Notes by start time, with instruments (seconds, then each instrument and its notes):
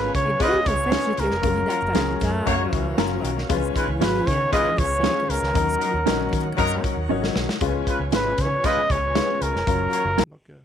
Already playing: upright piano G#3 C#4 F4 A#4, tonewheel organ B3 C#4 F4 G#4, trumpet B4
0.15 fingered electric bass C#3, trumpet C#5, kick, closed hi-hat
0.40 upright piano G#3 C#4 F4 B4, horn section G#3 F4 B4, trumpet D#5, kick, closed hi-hat
0.54 muted fingered electric bass stroke
0.66 fingered electric bass C#2, trumpet C#5, kick, closed hi-hat
0.91 upright piano G#3 C#4 F4 G#4, clean electric guitar C#4 F4 B4, snare, closed hi-hat
1.17 fingered electric bass C#2, trumpet A#4, closed hi-hat
1.31 fingered electric bass F1, snare
1.42 fingered electric bass F#1, upright piano F#3 C#4 F4 A#4, tonewheel organ F#3 A#3, kick, closed hi-hat
1.68 horn section F#3 F4 A#4, closed hi-hat
1.82 fingered electric bass F#1
1.94 fingered electric bass C#2, upright piano F#3 C#4 F4 G#4, clean electric guitar C#4 F4 A#4, snare, closed hi-hat
2.21 fingered electric bass F#2, kick, snare, closed hi-hat
2.46 fingered electric bass F#2, upright piano F#3 C#4 F4 C#5, horn section A#3 F#4 C#5, kick, closed hi-hat
2.73 fingered electric bass C#2, kick, closed hi-hat
2.97 fingered electric bass F#1, upright piano F#3 C#4 F4 A#4, clean electric guitar C#4 F4 A#4, snare, closed hi-hat
3.23 fingered electric bass B1, closed hi-hat
3.38 snare
3.49 fingered electric bass C#2, upright piano G#3 C#4 F4 B4, tonewheel organ B3 G#4, kick, closed hi-hat
3.76 horn section G#3 F4 B4, kick, closed hi-hat
3.88 fingered electric bass C#2
4.00 fingered electric bass G#1, upright piano G#3 C#4 F4 B4, clean electric guitar C#4 F4 B4, trumpet B4, snare, closed hi-hat
4.27 fingered electric bass C#3, trumpet C#5, kick, closed hi-hat
4.52 upright piano G#3 C#4 F4 G#4, horn section G#3 F4 B4, trumpet D#5, kick, closed hi-hat
4.65 muted fingered electric bass stroke
4.78 fingered electric bass C#2, trumpet C#5, kick, closed hi-hat
5.03 upright piano G#3 C#4 F4 G#4, clean electric guitar C#4 F4 B4, snare, closed hi-hat
5.29 fingered electric bass C#2, trumpet A#4, closed hi-hat
5.42 fingered electric bass C#2, snare
5.54 fingered electric bass D#2, tonewheel organ D#3 A#3 F#4, upright piano F#3 C#4 D#4 A#4, kick, closed hi-hat
5.80 horn section F#3 D#4 A#4, closed hi-hat
5.93 fingered electric bass D#2
6.06 fingered electric bass A#1, upright piano F#3 C#4 D#4 A#4, clean electric guitar C#4 F#4 A#4, snare, closed hi-hat
6.33 fingered electric bass D#3, kick, closed hi-hat
6.57 fingered electric bass F#2, horn section F#3 D#4 A#4, upright piano F#3 C#4 D#4 A#4, kick, closed hi-hat
6.84 muted fingered electric bass stroke, kick, closed hi-hat
6.97 fingered electric bass D#2
7.09 fingered electric bass G#1, upright piano F#3 C#4 D#4 C#5, clean electric guitar C#4 F#4 A#4
7.24 snare
7.35 fingered electric bass B1, snare
7.49 snare
7.61 fingered electric bass C#2, tonewheel organ F3 B3 C#4 G#4, upright piano G#3 C#4 F4 B4, kick, closed hi-hat
7.87 horn section G#3 F4 B4, kick, closed hi-hat
7.99 fingered electric bass C#2
8.12 fingered electric bass G#1, upright piano G#3 C#4 F4 B4, clean electric guitar C#4 F4 B4, trumpet B4, snare, closed hi-hat
8.38 fingered electric bass C#3, trumpet C#5, kick, snare, closed hi-hat
8.64 horn section G#3 F4 B4, upright piano G#3 C#4 F4 B4, trumpet D#5, kick, closed hi-hat
8.77 muted fingered electric bass stroke
8.90 fingered electric bass C#2, trumpet C#5, kick, closed hi-hat
9.15 upright piano G#3 C#4 F4 B4, clean electric guitar C#4 F4 B4, snare, closed hi-hat
9.41 fingered electric bass C#2, trumpet A#4, closed hi-hat
9.54 fingered electric bass F1, snare
9.66 fingered electric bass F#1, upright piano F#3 C#4 F4 A#4, tonewheel organ F#3 A#3 C#4 F4, kick, closed hi-hat
9.92 horn section A#3 F#4 C#5, closed hi-hat
10.05 fingered electric bass F#1
10.17 fingered electric bass C#2, upright piano F#3 C#4 F4 A#4, clean electric guitar C#4 F4 A#4, snare, closed hi-hat